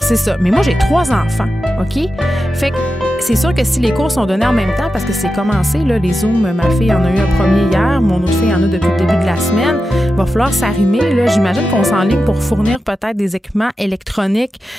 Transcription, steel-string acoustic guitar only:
0.01 G2
0.55 D3 G3 B3 G4
1.10 A2
1.67 G2
2.22 F2
2.76 F3 G3 C4 G4
3.04 C4 G4
3.32 E2
3.87 F2
4.41 G2
4.97 D3 G3 B3 G4
5.52 D3
6.07 D3 G3 B3 G4
6.35 B3 G4
6.63 C3
7.16 E3 G3 C4 E4
7.72 G2
8.26 E3 G3 C4 E4
8.54 C4 E4
8.82 F2
9.36 F3 A3 C4 F4
9.92 C3
10.46 F3 A3 C4 F4
10.73 C4 F4
11.01 G2
11.55 D3 G3 B3 G4
12.11 D3
12.65 D3 G3 B3 G4

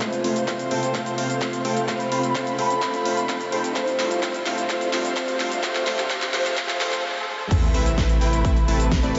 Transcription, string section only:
0.01 C3 A3 F4 C5
1.88 B5
3.76 C3 G3 D4 C5
7.51 C3 A3 E4 B4

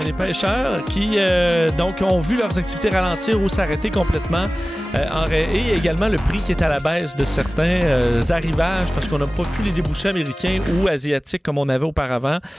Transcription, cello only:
0.37 C4
0.67 D#4
1.07 C#4
1.48 A#3
1.69 C#4
2.30 A#3
2.61 C#4
3.02 C#4
3.63 D#4
3.93 F4
4.34 C#4
4.75 G#3

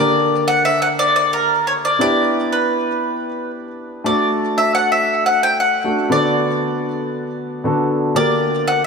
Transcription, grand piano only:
Already playing: D3 A#3 D4 G4 A#4
1.99 B3 D4 E4 G4
4.04 A3 D4 F#4 A4
5.84 A3 D4 F#4 A4
6.09 D3 B3 D4 F#4 A4
7.64 D3 B3 D4 F#4 A4
8.14 D3 A#3 D4 G4 A#4

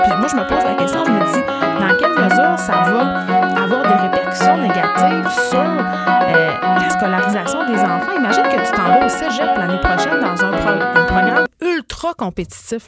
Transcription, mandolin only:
0.50 A#3 F#4 C#5 F#5
1.05 C#4 G#4 E5 G#5
1.60 C#4 G#4 E5 G#5
2.16 B3 F#4 D#5 B5
2.71 B3 F#4 D#5 B5
3.27 A#3 F#4 C#5 F#5
3.83 A#3 F#4 C#5 F#5
4.40 A#3 F#4 C#5 F#5
4.95 A#3 F#4 C#5 F#5
5.51 B3 F#4 D#5 B5
6.06 B3 F#4 D#5 B5
6.62 B3 F#4 D#5 B5
7.17 B3 F#4 D#5 B5
7.73 A#3 F#4 C#5 F#5
8.29 A#3 F#4 C#5 F#5
8.85 A#3 F#4 C#5 F#5
9.41 A#3 F#4 C#5 F#5
9.97 C#4 G#4 E5 G#5
10.52 C#4 G#4 E5 G#5
11.07 B3 F#4 D#5 B5

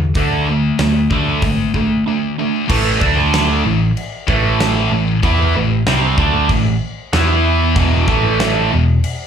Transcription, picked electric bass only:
Already playing: E2
0.16 D2
0.79 D2
1.11 D2
1.43 G#1
2.70 A1
3.02 D2
3.65 A1
4.28 A1
4.92 A1
5.24 E2
5.55 A1
5.88 C2
6.18 D2
6.50 A1
7.13 E2
7.76 E1
8.08 A1
8.73 E1

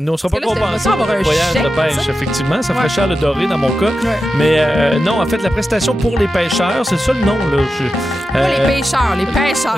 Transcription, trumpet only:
0.49 F4
0.85 C5
1.03 A#4
1.20 C5
1.56 A#4
1.92 G#4
2.27 F4
2.62 F4
3.33 G4
3.69 C5
3.86 A#4
4.04 C5
4.22 A#4
4.57 A#4
4.93 C5
5.11 A#4
5.29 A#4
6.17 F4
6.53 C5
6.70 A#4
6.88 C5
7.24 A#4
7.58 G#4
7.94 F4
8.30 F4
9.00 G4
9.36 G4
9.54 C5

